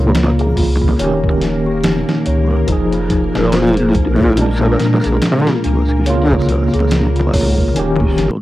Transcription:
Already playing: C#2 C#3 A#3 F4 A#4 C#5
0.15 F4, snare, closed hi-hat
0.39 G#4, closed hi-hat
0.57 C#2 F4, kick, open hi-hat
0.81 F4, kick
0.99 D#1 D#3 C#4 C#5, closed hi-hat
1.03 G4
1.24 A#4, kick
1.41 D#4, snare, closed hi-hat
1.66 G4
1.84 D#4, snare, closed hi-hat
2.09 D#4, snare
2.26 C#2 C#5, closed hi-hat
2.51 A#4
2.67 F1 F3 D#4, kick, closed hi-hat
2.72 G#4
2.92 F4, closed hi-hat
3.10 D#4, kick, closed hi-hat
3.35 F1 D#4, snare
3.52 C5, snare, closed hi-hat
3.77 G#4, closed hi-hat
3.95 A#1 D#4, kick, closed hi-hat
4.19 F4, kick
4.37 A#2 G#3 D4, closed hi-hat
4.42 D4
4.62 D4
4.79 A#2 A#4, snare, closed hi-hat
5.04 A#1 G#4, closed hi-hat
5.22 D4, snare, closed hi-hat
5.46 F4, snare
5.64 C#2 D4, closed hi-hat
5.89 D4
6.05 C#3 A#3 C#5, closed hi-hat
6.10 F4
6.31 A#4, kick
6.49 F4, closed hi-hat
6.74 C#2 G#4, closed hi-hat
6.91 F4, snare, closed hi-hat
7.16 F4, closed hi-hat
7.33 C#2 C#5, kick, open hi-hat
7.58 A#4, kick
7.74 D#1 D#3 C#4 D#4, closed hi-hat
7.79 G4
8.00 G4, kick
8.18 G1 D#4, snare, closed hi-hat

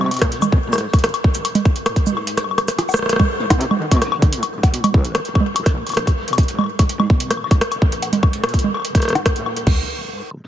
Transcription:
0.01 low conga, high woodblock
0.04 low conga
0.06 low conga, high woodblock
0.09 closed hi-hat, low conga, high woodblock
0.14 closed hi-hat
0.17 closed hi-hat, high woodblock
0.19 cross-stick, closed hi-hat
0.22 kick, closed hi-hat, high woodblock
0.32 closed hi-hat
0.42 low conga, cabasa, high woodblock
0.52 kick
0.73 cross-stick, cabasa, high woodblock
0.75 cross-stick
0.78 cross-stick, closed hi-hat
0.93 kick, closed hi-hat, high woodblock
0.99 closed hi-hat
1.04 cross-stick, closed hi-hat
1.09 closed hi-hat
1.14 closed hi-hat, high woodblock
1.24 kick
1.35 closed hi-hat, cabasa
1.45 closed hi-hat, high woodblock
1.55 closed hi-hat, low conga
1.65 kick
1.76 closed hi-hat
1.86 cross-stick, closed hi-hat, high woodblock
1.96 kick, closed hi-hat
2.07 low conga, cabasa
2.17 high woodblock
2.27 closed hi-hat
2.37 cross-stick, closed hi-hat, high woodblock
2.44 high woodblock
2.51 high woodblock
2.58 cross-stick, closed hi-hat, high woodblock
2.68 cross-stick, closed hi-hat, cabasa
2.79 cross-stick, closed hi-hat
2.89 cabasa, high woodblock
2.91 cross-stick, cabasa
2.94 cabasa
2.96 cross-stick, cabasa
3.02 cross-stick
3.06 cross-stick
3.09 cross-stick, closed hi-hat
3.13 cross-stick
3.16 kick, cross-stick, low conga, high woodblock
3.50 kick, cross-stick, closed hi-hat
3.61 closed hi-hat
3.71 low conga, high woodblock
3.91 kick, closed hi-hat, high woodblock
3.97 high woodblock
4.02 cross-stick, closed hi-hat, high woodblock
4.07 high woodblock
4.12 high woodblock
4.22 kick, closed hi-hat
4.33 closed hi-hat
4.43 closed hi-hat, high woodblock
4.63 kick, closed hi-hat, high woodblock
4.74 closed hi-hat
4.84 closed hi-hat, low conga, high woodblock
4.94 kick
5.05 closed hi-hat
5.15 cross-stick, closed hi-hat, high woodblock
5.25 closed hi-hat
5.35 kick, high woodblock
5.40 low conga
5.56 closed hi-hat, high woodblock
5.66 kick, cross-stick, closed hi-hat
5.87 closed hi-hat, high woodblock
5.89 closed hi-hat, high woodblock
5.92 closed hi-hat, high woodblock
5.94 cross-stick, closed hi-hat
5.97 closed hi-hat
6.07 kick, closed hi-hat, high woodblock
6.28 closed hi-hat
6.33 closed hi-hat, high woodblock
6.38 kick, closed hi-hat
6.43 closed hi-hat
6.48 closed hi-hat
6.59 low conga, high woodblock
6.61 high woodblock
6.79 kick, closed hi-hat, high woodblock
6.89 closed hi-hat
7.00 low conga, high woodblock
7.10 kick
7.20 closed hi-hat
7.31 cross-stick, closed hi-hat, high woodblock
7.37 high woodblock
7.44 high woodblock
7.51 kick, closed hi-hat, high woodblock
7.61 cross-stick, closed hi-hat
7.72 closed hi-hat, high woodblock
7.82 kick
7.92 closed hi-hat
8.02 closed hi-hat, high woodblock
8.13 closed hi-hat, low conga
8.23 kick, high woodblock
8.33 closed hi-hat
8.44 cross-stick, closed hi-hat, high woodblock
8.49 closed hi-hat
8.54 kick, closed hi-hat
8.59 closed hi-hat
8.64 low conga
8.74 high woodblock
8.77 high woodblock
8.80 high woodblock
8.82 closed hi-hat, high woodblock
8.95 kick, cross-stick, closed hi-hat
8.97 cross-stick
9.00 cross-stick, closed hi-hat
9.03 cross-stick
9.05 cross-stick
9.08 cross-stick, closed hi-hat
9.10 cross-stick
9.13 cross-stick
9.15 cross-stick, closed hi-hat, high woodblock
9.26 kick, cross-stick, closed hi-hat
9.36 closed hi-hat
9.46 high woodblock
9.57 closed hi-hat
9.67 kick, floor tom, crash

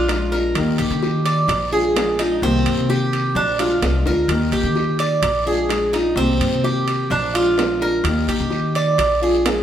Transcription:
Already playing: A#1 F4
0.08 F3 G#3 D4 F4, high bongo, low bongo, high timbale, short guiro
0.32 G#3 D4 F4 A#4, high bongo, short guiro
0.55 D#2 D#3 A#3 D#4 G4, high bongo, high timbale, long guiro
0.78 A#1 G4, high bongo, high timbale
0.90 D#3
1.03 high bongo, short guiro
1.26 D5, high timbale, short guiro
1.48 A#1, muted nylon-string guitar stroke, high bongo, high timbale, long guiro
1.73 G#3 D4 F4 G#4, high bongo
1.94 F3 G#3 D4 F4, high bongo, low bongo, high timbale, low timbale, short guiro
2.19 G#3 D4 D#4 F4, high bongo, high timbale, short guiro
2.41 C2 C3 D#3 A#3 C4 G4, high bongo, long guiro
2.66 G2, high timbale
2.77 C3
2.89 G4, high bongo, short guiro
3.13 high bongo, high timbale, short guiro
3.35 A#1 D4, muted nylon-string guitar stroke, high bongo, long guiro
3.59 G#3 D4 F4, high bongo, high timbale
3.82 C2 F3 G#3 D4, high timbale, low timbale, short guiro
4.06 D2 G#3 D4 F4 A#4, low bongo, short guiro
4.28 D#2 D#3 A#3 D#4 G4, high bongo, high timbale, long guiro
4.52 A#1 G4, high bongo, high timbale
4.63 D#3
4.76 high bongo, short guiro
4.99 D5, high timbale, short guiro
5.22 A#1, muted nylon-string guitar stroke, high bongo, high timbale, long guiro
5.46 G#3 D4 F4 G#4, high bongo
5.69 F3 G#3 D4 F4, high bongo, low bongo, high timbale, short guiro
5.93 G#3 D4 D#4 F4, high bongo, high timbale, short guiro
6.15 C2 C3 D#3 A#3 C4 G4, high bongo, long guiro
6.40 G2, high timbale
6.51 C3
6.64 G4, high bongo, short guiro
6.87 high bongo, high timbale, short guiro
7.10 A#1 D4, muted nylon-string guitar stroke, high bongo, long guiro
7.34 G#3 D4 F4, high bongo, high timbale
7.57 F3 G#3 D4 F4, high bongo, low bongo, high timbale, low timbale, short guiro
7.80 G#3 D4 F4 A#4, high bongo, short guiro
8.04 D#2 D#3 A#3 D#4 G4, high bongo, high timbale, long guiro
8.27 A#1 G4, high bongo, high timbale
8.40 D#3
8.50 high bongo, short guiro
8.75 D5, high timbale, short guiro
8.98 A#1, muted nylon-string guitar stroke, high bongo, high timbale, long guiro
9.22 G#3 D4 F4 G#4, high bongo
9.44 F3 G#3 D4 F4, high bongo, low bongo, high timbale, low timbale, short guiro

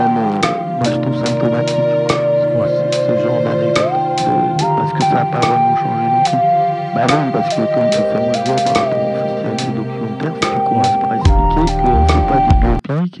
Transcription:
Already playing: D#3 F3 D4 F4 G4 F5 G5
0.43 F5, cross-stick, closed hi-hat
0.81 C3 D#3 A#3 A#4, closed hi-hat
0.86 D#4 D5
1.26 closed hi-hat
1.68 closed hi-hat
2.09 cross-stick, closed hi-hat
2.51 C5
2.92 closed hi-hat
3.76 G5, cross-stick, closed hi-hat
4.18 closed hi-hat
4.56 D3 D#3 F3 G4, closed hi-hat
4.61 G4 F5 A#5
5.01 G5, closed hi-hat
5.42 cross-stick, closed hi-hat
6.25 F5, closed hi-hat
7.04 G5
7.09 F5, cross-stick, closed hi-hat
7.50 D#5, closed hi-hat
7.89 C3 G#3 A#3 G4, closed hi-hat
7.94 A#4 B4
8.03 C5
8.34 F5, closed hi-hat
8.46 closed hi-hat
8.58 closed hi-hat
8.66 closed hi-hat
8.75 D#5, cross-stick, closed hi-hat
9.59 closed hi-hat
10.41 G#3 G4 A#4 C5 G5, cross-stick, closed hi-hat
10.84 closed hi-hat
11.21 D#3 D4 C6
11.25 D#1 F3 D4 G4 A#5, kick, closed hi-hat
11.29 F5
11.67 G5, closed hi-hat
11.92 D#2
12.09 cross-stick, closed hi-hat
12.21 D#1
12.50 D#1, kick

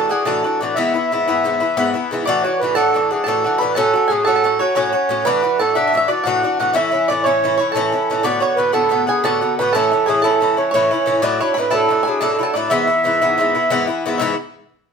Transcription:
Already playing: A2 E3 A4 A5
0.09 E3 D4 F#4 G#4 G#5
0.25 A2 E3 D4 F#4 A4 A5
0.44 E3 D4 F#4
0.59 A2 E3 D4 D5
0.63 F#4
0.75 G#2 E3 B3 E4 E5
0.94 E3 B3 E4
1.11 G#2 E3 B3 E4
1.28 G#2 E3 B3 E4
1.44 G#2 E3 B3 E4
1.60 E3 B3 E4
1.77 G#2 E3 B3 E4
1.94 E3 B3 E4
2.11 G#2 E3 B3 E4
2.25 A2 E3 D4 F#4 D5
2.43 D4 F#4 C#5
2.47 E3
2.59 A2 E3 B4
2.64 D4 F#4
2.75 A2 E3 D4 F#4 A4 A5
2.94 A2 E3 D4 F#4
3.11 E3 D4 F#4 G#4
3.24 A2 A4 A5
3.28 E3 D4 F#4
3.44 E3 D4 F#4
3.58 A2 E3 B4 B5
3.62 D4 F#4
3.75 A2 F#3 C#4 F#4 A4 A5
3.94 F#3 C#4 F#4
4.08 A2 F#3 C#4 G#4 G#5
4.13 F#4
4.25 A2 F#3 C#4 F#4 A4 A5
4.36 A5
4.44 A2 F#3 C#4 F#4 A5
4.59 F#3 C#4 F#4 C#5
4.75 A2 F#3 C#4 F#4 C#5
4.93 F#3 C#4 F#4
5.09 A2 F#3 C#4 F#4
5.25 A2 E3 D4 F#4 B4 B5
5.42 E3 D4 F#4
5.59 A2 E3 D4 F#4 A4 A5
5.75 A2 E3 D4 F#4 E5
5.87 E5
5.92 A2 E3 D4 F#4
5.97 E5
6.08 E3 D4 F#4 D5
6.24 A2 E3 D4 F#4 F#5
6.43 E3 D4 F#4
6.59 A2 E3 D4 F#4 F#5
6.74 A2 E3 C#4 E4 E5
6.91 E3 C#4 E4
7.08 A2 E3 C#4 D5
7.12 E4
7.23 A2 E3 C#4 E4 C#5
7.44 A2 E3 C#4 E4
7.57 C#4 E4 C#5
7.62 E3
7.72 A2 E3 A4 A5
7.76 C#4 E4
7.92 E3 C#4 E4
8.10 A2 E3 C#4 E4
8.23 A2 D3 B3 F#4 D5
8.40 D3 B3 F#4 C#5
8.56 A2 D3 B3 F#4 B4
8.73 A2 D3 B3 F#4 A4 A5
8.89 A2 D3 B3 F#4
9.07 D3 B3 F#4 G#4 G#5
9.23 A2 D3 B3 F#4 A4 A5
9.41 D3 B3 F#4
9.59 A2 D3 B3 F#4 B4 B5
9.72 A2 E3 C#4 E4 A4 A5
9.92 E3 C#4 E4
10.06 A2 E3 C#4 E4 G#4 G#5
10.22 A2 E3 C#4 E4 A4 A5
10.41 A2 E3 C#4 E4
10.57 E3 C#4 E4 C#5
10.71 A2 E3 C#4 C#5
10.75 E4
10.91 E3 C#4 E4
11.06 A2 E3 C#4 E4
11.22 A2 F#3 D4 E4 D5
11.41 F#3 D4 E4 C#5
11.54 A2 F#3 B5
11.58 D4 E4 B4
11.70 A2 F#3 D4 E4 A4 A5
11.89 A2 F#3 D4 E4
12.03 E4 G#5
12.07 F#3 D4 G#4
12.21 A2 F#3 D4 E4 A4 A5
12.33 A4
12.39 F#3 D4 E4
12.43 A4 A5
12.54 A2 F#3 D4 E4 D5
12.70 G#2 E3 B3 E4 E5
12.87 E3 B3 E4
13.04 G#2 E3 B3 E4
13.22 G#2 E3 B3 E4
13.38 G#2 E3 B3 E4
13.55 E3 B3 E4
13.70 G#2 E3 B3 E4
13.87 E3 B3 E4
14.06 G#2 E3 B3 E4
14.18 G#2 E3 B3 E5
14.23 E4

